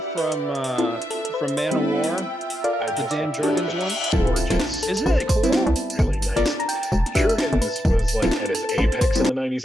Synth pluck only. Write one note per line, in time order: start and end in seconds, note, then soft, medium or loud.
0.17 0.46 B4 medium
1.10 1.20 A4 medium
1.25 1.31 A4 medium
1.34 1.55 C5 medium
1.57 1.78 C5 medium
2.64 2.70 F5 medium
2.73 2.82 F5 medium
2.88 3.08 G5 medium
3.11 3.26 D5 medium
4.83 4.92 A4 medium
4.97 5.03 A4 medium
5.06 5.27 C5 medium
5.29 5.50 C5 medium
6.60 6.67 A#5 loud
6.68 6.90 G5 medium
7.15 7.24 E5 medium
7.29 7.35 E5 medium
7.61 7.91 B4 medium
8.55 8.64 A4 medium
8.69 8.75 A4 medium
8.78 8.99 C5 medium
9.01 9.22 C5 loud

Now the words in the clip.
from uh, from Manowar? I the Dan Jurgens one. gorgeous, isn't it cool? Really nice. Jurgens was like at his apex in the 90s.